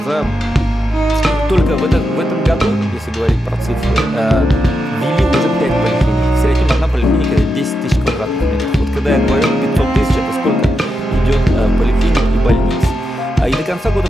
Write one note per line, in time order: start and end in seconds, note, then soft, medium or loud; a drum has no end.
0.00 0.26 G#3 medium
0.09 cross-stick soft
0.22 0.53 G1 medium
0.22 0.91 A#3 medium
0.41 ride medium
0.56 1.74 G#1 medium
0.56 kick loud
0.56 ride medium
0.93 1.28 D#4 loud
1.10 ride medium
1.23 1.54 D4 medium
1.23 cross-stick loud
1.23 hi-hat pedal soft
1.23 ride medium
1.54 2.54 F#3 medium
1.54 2.55 A#3 medium
1.54 1.63 D4 medium
1.58 1.66 B3 soft
1.58 1.97 C4 medium
1.58 2.55 D#4 medium
1.58 kick medium
1.65 2.58 C4 medium
1.78 ride medium
1.92 2.95 C3 medium
1.92 2.96 G#3 medium
1.92 kick medium
1.92 ride medium
2.45 2.59 G#1 medium
2.45 kick medium
2.45 ride medium
2.60 2.95 G#2 medium
2.60 cross-stick loud
2.60 hi-hat pedal medium
2.60 ride medium
2.81 cross-stick soft
2.95 3.26 D#2 medium
3.14 ride medium
3.29 3.79 A#1 loud
3.29 kick medium
3.29 ride medium
3.29 shaker medium
3.49 shaker soft
3.57 3.67 A2 soft
3.57 3.67 F#3 medium
3.64 3.98 A#2 medium
3.64 3.98 G3 medium
3.64 high conga soft
3.64 shaker soft
3.83 3.96 C2 medium
3.83 ride medium
3.83 shaker soft
3.96 4.33 D3 medium
3.96 4.34 A3 medium
3.96 cross-stick loud
3.96 hi-hat pedal medium
3.96 ride medium
3.96 low conga medium
3.96 shaker medium
4.17 shaker soft
4.30 4.62 C2 medium
4.30 5.02 D3 medium
4.30 4.80 F3 medium
4.30 5.02 A#3 medium
4.30 4.81 C4 medium
4.30 4.39 C#4 medium
4.30 4.81 A4 medium
4.30 kick medium
4.30 low conga medium
4.30 shaker soft
4.38 4.85 D4 medium
4.51 kick medium
4.51 ride medium
4.51 shaker soft
4.64 kick medium
4.64 ride medium
4.64 shaker medium
4.85 shaker soft
5.00 5.67 F3 medium
5.00 5.68 D4 loud
5.00 shaker soft
5.18 5.32 D2 medium
5.18 kick medium
5.18 ride soft
5.18 high conga medium
5.18 shaker soft
5.32 6.01 F3 medium
5.32 6.01 A3 medium
5.32 6.01 C4 medium
5.32 6.02 E4 medium
5.32 cross-stick loud
5.32 hi-hat pedal medium
5.32 ride medium
5.32 shaker medium
5.53 high conga medium
5.53 shaker soft
5.67 5.99 A#1 medium
5.67 6.04 F3 medium
5.67 6.05 D4 medium
5.67 high conga soft
5.67 low conga medium
5.67 shaker soft
5.86 ride medium
5.86 shaker soft
6.01 7.19 B1 loud
6.01 6.70 F#3 medium
6.01 6.71 D#4 loud
6.01 kick medium
6.01 ride medium
6.01 shaker medium
6.21 cross-stick soft
6.21 shaker soft
6.36 high conga soft
6.36 shaker soft
6.55 ride medium
6.55 shaker soft
6.69 cross-stick loud
6.69 hi-hat pedal medium
6.69 ride medium
6.69 low conga medium
6.69 shaker medium
6.89 shaker soft
7.02 8.00 F#3 medium
7.02 8.00 A3 medium
7.02 8.00 C#4 medium
7.02 7.11 D4 medium
7.02 low conga medium
7.02 shaker soft
7.11 8.04 D#4 medium
7.23 ride medium
7.23 shaker soft
7.37 kick medium
7.37 ride medium
7.37 shaker medium
7.58 shaker soft
7.72 shaker soft
7.91 8.05 B1 medium
7.91 kick medium
7.91 ride medium
7.91 high conga medium
7.91 shaker soft
8.06 8.26 B3 medium
8.06 8.25 G#4 medium
8.06 cross-stick loud
8.06 hi-hat pedal medium
8.06 ride medium
8.06 shaker medium
8.25 8.40 C#4 medium
8.25 8.39 A4 medium
8.25 high conga medium
8.25 shaker soft
8.39 8.58 C#2 medium
8.39 8.60 D#4 medium
8.39 8.59 B4 medium
8.39 high conga soft
8.39 low conga medium
8.39 shaker soft
8.59 8.93 C#4 medium
8.59 8.92 A4 medium
8.59 ride medium
8.59 shaker soft
8.73 9.24 C#2 medium
8.73 kick loud
8.73 ride medium
8.73 shaker medium
8.94 cross-stick soft
8.94 shaker soft
9.07 9.73 C#3 medium
9.07 10.04 F3 medium
9.07 10.05 G#3 medium
9.07 9.74 A#3 loud
9.07 10.05 C4 medium
9.07 10.05 D#4 medium
9.07 high conga soft
9.07 shaker soft
9.28 9.41 D#2 medium
9.28 ride medium
9.28 shaker soft
9.42 cross-stick loud
9.42 hi-hat pedal medium
9.42 ride medium
9.42 low conga medium
9.42 shaker medium
9.62 shaker soft
9.76 10.08 D#2 medium
9.76 10.46 F3 medium
9.76 10.48 C4 loud
9.76 kick medium
9.76 low conga medium
9.76 shaker soft
9.96 kick medium
9.96 cross-stick soft
9.96 ride medium
9.96 shaker soft
10.10 kick medium
10.10 ride medium
10.10 shaker medium
10.30 shaker soft
10.44 10.78 C#3 medium
10.44 10.70 F3 medium
10.44 10.70 G#3 medium
10.44 10.80 A#3 medium
10.44 10.70 C4 medium
10.44 10.70 D#4 medium
10.44 shaker soft
10.63 10.78 F2 medium
10.63 kick medium
10.63 ride medium
10.63 high conga medium
10.63 shaker soft
10.79 11.48 C3 medium
10.79 11.50 G#3 medium
10.79 cross-stick loud
10.79 hi-hat pedal medium
10.79 ride medium
10.79 shaker medium
10.98 high conga medium
10.98 shaker soft
11.12 11.44 E1 medium
11.12 high conga soft
11.12 low conga medium
11.12 shaker soft
11.32 ride medium
11.32 shaker soft
11.47 12.65 F1 loud
11.47 13.52 C3 medium
11.47 11.72 F3 medium
11.47 11.72 A3 medium
11.47 13.52 A3 medium
11.47 11.73 C4 medium
11.47 11.73 D#4 medium
11.47 kick medium
11.47 ride medium
11.47 shaker medium
11.67 shaker soft
11.81 high conga soft
11.81 shaker soft
12.01 ride medium
12.01 shaker soft
12.15 cross-stick loud
12.15 hi-hat pedal soft
12.15 ride medium
12.15 low conga medium
12.15 shaker medium
12.35 shaker soft
12.48 12.74 F3 medium
12.48 12.75 A3 medium
12.48 12.75 C4 medium
12.48 12.75 F4 medium
12.48 12.81 A#5 medium
12.48 kick medium
12.48 low conga medium
12.48 shaker soft
12.69 cross-stick soft
12.69 ride medium
12.69 shaker soft
12.83 13.15 A5 medium
12.83 kick medium
12.83 ride medium
12.83 shaker medium
13.03 shaker soft
13.17 13.49 F5 medium
13.17 shaker soft
13.37 13.51 F1 medium
13.37 kick medium
13.37 ride medium
13.37 high conga medium
13.37 shaker soft
13.51 13.83 D#5 medium
13.51 cross-stick loud
13.51 hi-hat pedal medium
13.51 ride medium
13.51 shaker medium
13.70 high conga medium
13.70 shaker soft
13.84 14.04 F#1 medium
13.84 14.08 D#5 medium
13.84 high conga soft
13.84 low conga medium
13.84 shaker soft
14.04 shaker soft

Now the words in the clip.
за только в, этот, в этом году, если говорить про цифры, ввели уже 5 поликлиник. В среднем одна поликлиника– это 10 тысяч квадратных метров. Вот когда я говорю 500 тысяч, это сколько идет э, поликлиник и больниц. А, и до конца года